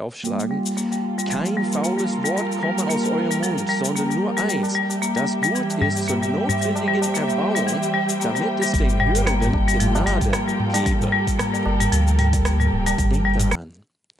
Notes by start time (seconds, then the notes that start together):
0.24 G3 A#3, cabasa
0.30 F4
0.40 cabasa
0.51 G3
0.66 cabasa
0.71 A4
0.77 A#3, cabasa
0.92 G3, cabasa
1.18 G3, cabasa
1.30 F3, cabasa
1.46 cabasa
1.51 A#4
1.57 G3
1.72 cabasa
1.83 A#3, cabasa
1.98 G3, cabasa
2.16 G5
2.24 G3, cabasa
2.36 G3, cabasa
2.52 cabasa
2.63 G3
2.78 cabasa
2.89 A#3, cabasa
3.04 G3, cabasa
3.31 G3, cabasa
3.43 F3, cabasa
3.58 cabasa
3.69 G3
3.85 cabasa
3.96 A#3, cabasa
4.10 G3, cabasa
4.37 G3, cabasa
4.49 G3, cabasa
4.63 tabla na, cabasa
4.71 G4
4.75 G3
4.83 E5
4.90 tabla na, cabasa
5.02 A#3, cabasa
5.16 G3, cabasa
5.42 G3 C5, cabasa
5.55 E3, cabasa
5.70 tabla na, cabasa
5.81 G3, tabla ge
5.96 tabla tin, cabasa
6.08 A#3, tabla tin, tabla ge, cabasa
6.23 G3, cabasa
6.36 tabla tin
6.49 G3, tabla ge, cabasa
6.61 G3, cabasa
6.76 tabla na, cabasa
6.87 G3, tabla tin
7.02 tabla na, cabasa
7.14 A#3, tabla tin, cabasa
7.29 G3, cabasa
7.41 tabla tin
7.54 G3, tabla tin, cabasa
7.67 E3, cabasa
7.83 cabasa
7.94 G3
8.09 cabasa
8.20 A#3, cabasa
8.35 G3, tabla na, cabasa
8.61 G3, cabasa
8.74 G1 G3, kick, open hi-hat, cabasa
8.89 cabasa
8.94 F4
9.00 G3, mid tom
9.15 open hi-hat, tabla tin, cabasa
9.27 A#3, cross-stick, open hi-hat, cabasa
9.41 G3, mid tom, tabla tin, cabasa
9.53 G1 A4, kick, tabla na
9.68 G3, open hi-hat, cabasa
9.80 F3, mid tom, open hi-hat, tabla tin, cabasa
9.95 tabla na, cabasa
10.06 G1 G3 A#4, open hi-hat
10.21 kick, mid tom, open hi-hat, cabasa
10.33 A#3, cross-stick, open hi-hat, cabasa
10.47 G3, cabasa
10.59 mid tom, tabla tin
10.74 G3, open hi-hat, tabla na, cabasa
10.86 G3, kick, open hi-hat, cabasa
11.01 mid tom, cabasa
11.13 G3
11.27 kick, open hi-hat, tabla tin, cabasa
11.39 A#3, cross-stick, mid tom, open hi-hat, cabasa
11.54 G3, tabla tin, cabasa
11.66 G1, tabla na
11.80 G3, mid tom, open hi-hat, cabasa
11.92 D2 F3, open hi-hat, cabasa
12.08 cabasa
12.19 G3, mid tom, open hi-hat
12.33 kick, open hi-hat, tabla tin, cabasa
12.45 A#3, cross-stick, open hi-hat, cabasa
12.60 G3, mid tom, cabasa
12.72 D1, tabla tin
12.86 G3, open hi-hat, tabla na, cabasa
12.98 G1 G3, kick, mid tom, open hi-hat, cabasa
13.14 G4, cabasa
13.25 G3
13.39 mid tom, open hi-hat, tabla tin, cabasa
13.51 A#3, cross-stick, open hi-hat, cabasa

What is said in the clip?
aufschlagen kein faules Wort komme aus eurem Mund, sondern nur eins, das gut ist zur notwendigen Erbauung, damit es den Hörenden Gnade gebe. Denkt daran,